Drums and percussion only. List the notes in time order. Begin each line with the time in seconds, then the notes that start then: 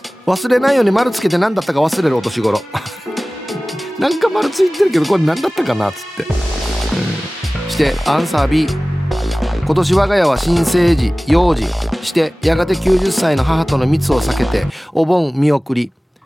0.04 cross-stick, closed hi-hat
0.36 closed hi-hat
0.67 snare, closed hi-hat
0.98 closed hi-hat
1.17 closed hi-hat
1.30 closed hi-hat
1.61 closed hi-hat
1.92 snare, closed hi-hat
2.24 cross-stick, closed hi-hat
2.29 cross-stick
2.34 cross-stick
2.39 cross-stick
2.44 cross-stick, closed hi-hat
2.46 cross-stick
2.49 cross-stick
2.52 cross-stick, closed hi-hat
2.75 cross-stick
2.86 closed hi-hat
3.17 snare, closed hi-hat
3.48 closed hi-hat
3.69 closed hi-hat
3.79 closed hi-hat
4.11 closed hi-hat
4.42 snare, closed hi-hat
4.74 cross-stick, closed hi-hat
4.93 closed hi-hat
5.04 cross-stick, closed hi-hat
5.36 closed hi-hat
6.30 kick
6.61 open hi-hat
6.81 closed hi-hat
6.92 snare
7.24 cross-stick
7.43 kick, closed hi-hat
7.75 cross-stick, closed hi-hat
7.85 open hi-hat
8.05 closed hi-hat
8.18 snare
8.37 kick, closed hi-hat
8.68 closed hi-hat
9.11 open hi-hat
9.31 closed hi-hat
9.42 snare
9.93 kick, closed hi-hat
10.05 cross-stick
10.24 closed hi-hat
10.36 open hi-hat
10.56 closed hi-hat
10.67 snare
10.87 kick, closed hi-hat
10.99 kick
11.18 closed hi-hat
11.30 kick
11.62 open hi-hat
11.82 closed hi-hat
11.92 snare
12.23 cross-stick
12.43 kick, closed hi-hat
12.74 cross-stick, closed hi-hat
12.86 open hi-hat
13.05 closed hi-hat
13.18 snare
13.37 kick, closed hi-hat
13.68 closed hi-hat
14.11 open hi-hat
14.31 closed hi-hat
14.42 snare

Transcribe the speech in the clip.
忘れないように丸つけて何だったか忘れるお年頃。なんか丸ついてるけどこれ何だったかなっつって、えー、してアンサー B 今年我が家は新生児幼児してやがて90歳の母との密を避けてお盆見送り